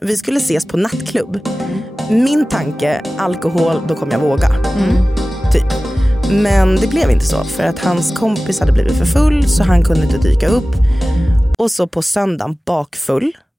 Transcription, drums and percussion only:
0.13 high conga
0.39 open hi-hat
0.54 high conga
0.92 open hi-hat, high conga
1.33 high conga
1.45 open hi-hat
1.60 open hi-hat
1.72 high conga
1.99 open hi-hat
2.13 high conga
2.52 open hi-hat, high conga
2.93 high conga
3.05 open hi-hat
3.31 high conga
3.58 open hi-hat
3.72 open hi-hat, high conga
4.11 open hi-hat, high conga
4.38 kick, tambourine
4.52 high conga
4.64 open hi-hat, tambourine
4.79 tambourine
4.90 kick, tambourine, high conga
5.17 open hi-hat, tambourine
5.31 tambourine, high conga
5.44 kick, tambourine
5.70 open hi-hat, tambourine, high conga
5.85 open hi-hat, tambourine
5.97 kick, tambourine
6.11 high conga
6.23 open hi-hat, tambourine
6.38 tambourine
6.50 kick, tambourine, high conga
6.77 open hi-hat, tambourine
6.90 tambourine, high conga
7.03 kick, tambourine
7.30 open hi-hat, tambourine, high conga
7.44 tambourine
7.56 tambourine
7.71 high conga
7.83 open hi-hat, tambourine
7.97 open hi-hat, tambourine
8.09 tambourine, high conga
8.36 open hi-hat, tambourine
8.50 tambourine, high conga
8.62 kick, high conga
8.89 open hi-hat
9.03 low conga
9.15 kick
9.42 open hi-hat
9.57 low conga
9.69 kick
9.83 high conga
9.95 open hi-hat, high conga
10.09 open hi-hat
10.22 kick
10.48 open hi-hat
10.75 kick
11.01 open hi-hat
11.16 low conga
11.28 kick

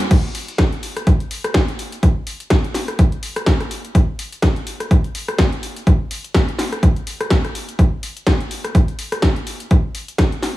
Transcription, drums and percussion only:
0.00 closed hi-hat
0.11 kick, closed hi-hat, crash
0.35 open hi-hat
0.48 closed hi-hat
0.58 kick, snare, closed hi-hat
0.73 closed hi-hat
0.83 open hi-hat
0.97 cross-stick, closed hi-hat
1.07 kick, closed hi-hat
1.20 closed hi-hat
1.31 open hi-hat
1.44 cross-stick, closed hi-hat
1.54 kick, snare, closed hi-hat
1.68 closed hi-hat
1.79 open hi-hat
1.92 closed hi-hat
2.03 kick, closed hi-hat
2.27 open hi-hat
2.40 closed hi-hat
2.50 kick, snare, closed hi-hat
2.64 closed hi-hat
2.74 snare, open hi-hat
2.88 cross-stick, closed hi-hat
2.99 kick, closed hi-hat
3.12 closed hi-hat
3.23 open hi-hat
3.36 cross-stick, closed hi-hat
3.46 kick, snare, closed hi-hat
3.60 cross-stick, closed hi-hat
3.71 open hi-hat
3.85 closed hi-hat
3.95 kick, closed hi-hat
4.19 open hi-hat
4.32 closed hi-hat
4.42 kick, snare, closed hi-hat
4.56 closed hi-hat
4.67 open hi-hat
4.80 cross-stick, closed hi-hat
4.91 kick, closed hi-hat
5.04 closed hi-hat
5.15 open hi-hat
5.28 cross-stick, closed hi-hat
5.38 kick, snare, closed hi-hat
5.52 closed hi-hat
5.63 open hi-hat
5.76 closed hi-hat
5.87 kick, closed hi-hat
6.11 open hi-hat
6.24 closed hi-hat
6.34 kick, snare, closed hi-hat
6.49 closed hi-hat
6.59 snare, open hi-hat
6.72 cross-stick, closed hi-hat
6.83 kick, closed hi-hat
6.96 closed hi-hat
7.07 open hi-hat
7.21 cross-stick, closed hi-hat
7.30 kick, snare, closed hi-hat
7.45 cross-stick, closed hi-hat
7.55 open hi-hat
7.69 closed hi-hat
7.79 kick, closed hi-hat
8.03 open hi-hat
8.17 closed hi-hat
8.27 kick, snare, closed hi-hat
8.41 closed hi-hat
8.51 open hi-hat
8.64 cross-stick, closed hi-hat
8.75 kick, closed hi-hat
8.88 closed hi-hat
8.99 open hi-hat
9.12 cross-stick, closed hi-hat
9.22 kick, snare, closed hi-hat
9.36 closed hi-hat
9.47 open hi-hat
9.60 closed hi-hat
9.71 kick, closed hi-hat
9.95 open hi-hat
10.08 closed hi-hat
10.18 kick, snare, closed hi-hat
10.32 closed hi-hat
10.42 snare, open hi-hat

